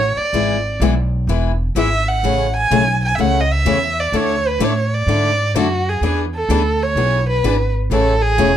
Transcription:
Already playing: A1 C#5
0.17 D5, muted upright bass stroke
0.33 G#1 E3 G#3 B3 E4 G#4
0.80 B1 E3 G#3 B3 E4 G#4
1.27 E1 E3 G#3 B3 E4 G#4
1.75 G#1 E3 G#3 B3 E4 G#4 E5
2.08 F#5
2.23 A1 C#3 E3 A3 C#4 G#4
2.57 G#5
2.71 B1 C#3 E3 A3 C#4 G#4
3.05 G#5
3.15 C#2 C#3 E3 A3 C#4 E5
3.20 G#4 F#5
3.41 D#5
3.52 E5
3.65 E2 C#3 E3 A3 C#4 G#4
4.00 D5
4.12 D2 D3 A3 D4 E4 A4 C#5
4.48 B4
4.59 A2 D3 A3 D4 E4 A4
4.65 C#5
4.94 D5
5.07 G#2 D3 A3 D4 E4 A4
5.54 F#2 D3 A3 D4 E4 F#4 A4
5.89 G#4
6.01 E2 E3 B3 D4 G#4
6.06 G#4
6.36 A4
6.49 D2 E3 B3 D4 G#4
6.83 C#5
6.95 B1 E3 B3 D4 G#4
7.30 B4
7.43 G#1 E3 B3 D4 G#4
7.90 A1 C#3 E3 A3 C#4 G#4 A4
8.22 G#4
8.38 E1 C#3 E3 A3 C#4 G#4

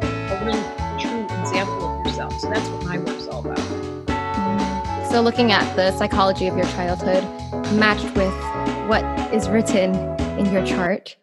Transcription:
Already playing: G#4 E5
0.01 A1 C#4 E4 A4, kick, snare, crash, tambourine
0.27 F#5, kick, closed hi-hat, tambourine
0.39 C#2 C#4 E4 A4 G#5
0.53 B3 D4 F#4, snare, clap, closed hi-hat, tambourine
0.65 muted fingered electric bass stroke
0.78 E2 A3 C#4 E4 A5, kick, closed hi-hat, tambourine
0.91 G#3 C#4 E4
1.03 A3 C#4 E4, snare, closed hi-hat, tambourine
1.17 muted fingered electric bass stroke
1.29 A2 A3 C#4 F#4, closed hi-hat, tambourine
1.41 C#4 E4 G#4 B5
1.54 A1, snare, clap, closed hi-hat, tambourine
1.67 C#4 E4 A4
1.80 C#2 A5, closed hi-hat, tambourine
2.04 D2 D4 F#4 A4, kick, snare, closed hi-hat, tambourine
2.30 kick, closed hi-hat, tambourine
2.43 F#2 D4 F#4 A4
2.56 A1, snare, clap, closed hi-hat, tambourine
2.81 D3, kick, closed hi-hat, tambourine
2.94 D4 F#4 A4
3.06 snare, closed hi-hat, tambourine
3.20 muted fingered electric bass stroke
3.31 D2, closed hi-hat, tambourine
3.44 D4 F#4 A4
3.56 F#2, snare, clap, closed hi-hat, tambourine
3.69 D4 F#4 G#4
3.82 F1, snare, closed hi-hat, tambourine
4.07 F#1 C#4 F#4 A4 A5, kick, snare, closed hi-hat, tambourine
4.34 A5, kick, closed hi-hat, tambourine
4.45 A1 C#4 F#4 A4
4.59 C#2 A3 C#4 F#4, snare, clap, closed hi-hat, tambourine
4.84 F#2 A3 C#4 E4 G#5, kick, closed hi-hat, tambourine
4.96 C#4 F#4 A4
5.10 F#1 A3 C#4 E4 F#5, snare, closed hi-hat, tambourine
5.35 A1 A3 C#4 F#4 F#5, closed hi-hat, tambourine
5.47 C#4 F#4 G#4
5.60 F#1, snare, clap, closed hi-hat, tambourine
5.74 C#4 F#4 G#4
5.87 D#1 G#5, snare, closed hi-hat, tambourine
6.12 E1 B3 E4 G#4, kick, snare, closed hi-hat, tambourine
6.38 kick, closed hi-hat, tambourine
6.49 G#1 B3 E4 G#4
6.63 B1, snare, clap, closed hi-hat, tambourine
6.88 E2, kick, closed hi-hat, tambourine
7.00 B3 E4 G#4
7.14 snare, closed hi-hat, tambourine
7.27 muted fingered electric bass stroke
7.39 E1, closed hi-hat, tambourine
7.52 B3 E4 G#4
7.65 G#1, snare, clap, tambourine
7.77 B3 E4 G#4, snare
7.90 C2, snare, tambourine
8.03 snare
8.14 C#2 E3 G#3 C#4 E4 G#4, kick, snare, crash
8.19 C#6
8.41 A5, closed hi-hat
8.54 B1 C#4 E4 G#4
8.66 snare, closed hi-hat
8.91 C#2 C#4 E4 G#4, kick, closed hi-hat
8.96 G#5
9.17 F#5, kick, snare, closed hi-hat
9.30 C#4 E4 B4, muted fingered electric bass stroke
9.42 G#1 E5, kick, closed hi-hat
9.68 snare, closed hi-hat
9.80 C#4 E4 F#4
9.93 D#2 E5, closed hi-hat
10.18 E2 E3 B3 E4 G#4 B4, kick, snare, closed hi-hat
10.45 closed hi-hat
10.56 D2 B3 E4 F#4
10.70 snare, closed hi-hat

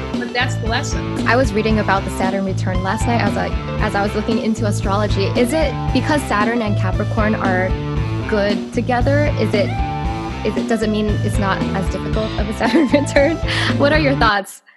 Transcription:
Already playing: C2 C3
0.02 A4
0.13 G4, muted fingered electric bass stroke, muted overdriven electric guitar stroke, snare, open hi-hat
0.28 A4
0.41 A1 A2 D5
0.66 A1 A2 A4, kick, open hi-hat
0.92 A1 A2, kick
1.18 A1 A2, snare, open hi-hat
1.44 D2 D3, kick
1.70 A1 A2, kick, open hi-hat
1.96 C2 C3
2.23 muted overdriven electric guitar stroke, muted fingered electric bass stroke, snare, open hi-hat
2.48 A1 A2
2.73 A1 A2 C6, kick, open hi-hat
2.88 A5
3.00 A1 A2 G5, kick
3.14 E5
3.26 E2 E3, snare, open hi-hat
3.51 D2 D3, kick
3.68 C5
3.78 A1 A2, kick, open hi-hat
3.82 A4
4.05 C2 C3 A4
4.31 muted overdriven electric guitar stroke, muted fingered electric bass stroke, snare, open hi-hat
4.57 A1 A2
4.83 A1 A2, kick, open hi-hat
5.10 A1 A2, kick
5.35 A1 A2 E5, snare, open hi-hat
5.50 G5
5.62 D2 D3, kick
5.88 A1 A2, kick, open hi-hat
6.14 C2 C3
6.40 muted overdriven electric guitar stroke, muted fingered electric bass stroke, snare, open hi-hat
6.56 E5
6.66 A1 A2 E5
6.93 A1 A2 D5, kick, open hi-hat
7.18 A1 A2 C5, kick
7.44 A1 A2 A4, snare, open hi-hat
7.70 D2 D3, kick
7.96 A1 A2, kick, open hi-hat
8.22 C2 C3
8.48 muted overdriven electric guitar stroke, muted fingered electric bass stroke, snare, open hi-hat
8.74 A1 A2
9.01 A1 A2, kick, open hi-hat
9.27 A1 A2, kick
9.53 A1 A2 E5, snare, open hi-hat
9.66 G5
9.79 D2 D3, kick
10.05 A1 A2, kick, open hi-hat
10.30 C2 C3
10.57 muted fingered electric bass stroke, muted overdriven electric guitar stroke, snare, open hi-hat
10.71 E5
10.82 A1 A2 E5
11.08 A1 A2 D5, kick, open hi-hat
11.34 A1 A2 C5, kick
11.59 E2 E3 A4, snare, open hi-hat
11.86 D2 D3, kick
12.13 A1 A2, kick, crash
12.38 C2 C3, kick
12.64 A5, muted fingered electric bass stroke, muted overdriven electric guitar stroke, snare, open hi-hat
12.78 C6
12.89 A1 A2 A5
13.04 E5
13.16 A1 A2 G5, kick, open hi-hat
13.30 E5
13.43 A1 A2 C5, kick
13.55 D5
13.68 A1 A2 C5, snare, open hi-hat
13.81 G4
13.91 D2 D3 A4, kick
14.05 G4
14.18 A1 A2 D4, kick, open hi-hat

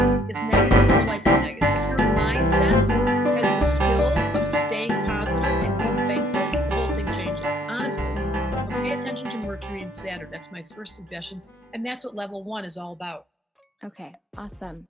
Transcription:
Already playing: G1 D3 B3
0.00 G3 G4 B4
0.34 D3
0.52 G1 B2 D3 G3 B3 D4 G4, high conga, high timbale, claves
0.70 G1 B2 D3 E3 G3 B3 D4 G4, high conga, high timbale, claves
0.88 C2 D3 E3 G3 C4 D4 E4, high conga, high timbale, claves
1.07 D3
1.24 C2 D3 E3 G3 C4 D4 E4, high conga, high timbale, claves
1.61 G1 D3 D4 D5, high conga, low agogo
1.81 high conga
1.98 G2 D3 G3 G4 B4, high conga, low timbale, low agogo, claves
2.16 C2 D3, high conga
2.34 G2 E3 G3 G4 C5, high conga, low agogo
2.52 E3 G3 G4 C5, high conga, low agogo, claves
2.71 G1 E3 C4, high conga, low timbale
2.89 D3 G3 B3 G4 B4, high conga, low agogo
3.07 high conga, low agogo, claves
3.25 D3 D4 D5, high conga
3.43 G3, high conga, low timbale, low agogo, claves
3.61 C2 D3 D4 D5, high conga
3.80 G3 G4 C5, high conga, low agogo
3.99 D3 D4 D5, high conga
4.16 G1 E3, high conga, low timbale, low agogo, claves
4.34 D3 D4 D5, high conga
4.53 D3 D4 D5, high conga, low agogo
4.71 high conga
4.89 G2 D3 G3 G4 B4, high conga, low timbale, low agogo, claves
5.07 C2 D3, high conga
5.25 G2 E3 G3 G4 C5, high conga, low agogo
5.43 E3 G3 G4 C5, high conga, low agogo, claves
5.61 G1 C3 G3, high conga, low timbale
5.79 D3 G3 B3 G4 B4, high conga, low agogo
5.97 high conga, low agogo, claves
6.16 D3 D4 D5, high conga
6.34 G3, high conga, low timbale, low agogo, claves
6.52 C2 D3 D4 D5, high conga
6.70 G3 G4 C5, high conga, low agogo
6.88 D3 D4 D5, high conga
7.06 G1 E3, high conga, low timbale, low agogo, claves
7.25 D3 D4 D5, high conga
7.43 D3 D4 D5, high conga, low agogo
7.62 high conga
7.79 G2 D3 G3 G4 B4, high conga, low timbale, low agogo, claves
7.98 C2 D3, high conga
8.16 G2 E3 G3 G4 C5, high conga, low agogo
8.33 E3 G3 G4 C5, high conga, low agogo, claves
8.52 G1 E3 C4, high conga, low timbale
8.70 D3 G3 B3 G4 B4, high conga, low agogo
8.88 high conga, low agogo, claves
9.07 D3 D4 D5, high conga
9.25 G3, high conga, low timbale, low agogo, claves
9.43 C2 D3 D4 D5, high conga
9.61 G3 G4 C5, high conga, low agogo
9.79 A1 D3 D4 D5, high conga
9.97 G1 E3, high conga, low timbale, low agogo, claves
10.16 D3 D4 D5, high conga
10.34 D3 D4 D5, high conga, low agogo
10.53 high conga
10.70 B2 G3 G4 B4, high conga, low timbale, low agogo, claves
10.88 C2 D3, high conga
11.07 C3 G3 G4 C5, high conga, low agogo
11.25 E3 G3 G4 C5, high conga, low agogo, claves
11.43 G1 D3 B3, high conga, low timbale
11.61 D3 G3 G4 B4, high conga, low agogo
11.79 D3 A3, high conga, low agogo, claves
11.98 B2 D3 G3 D4 D5, high conga
12.16 G3, high conga, low timbale, low agogo, claves
12.33 C2 D3 D4 D5
12.52 G3 G4 C5, high conga, low agogo
12.70 D3 D4 D5, high conga
12.88 C2 E3, high conga, low timbale, low agogo, claves
13.07 D3 D4 D5, high conga

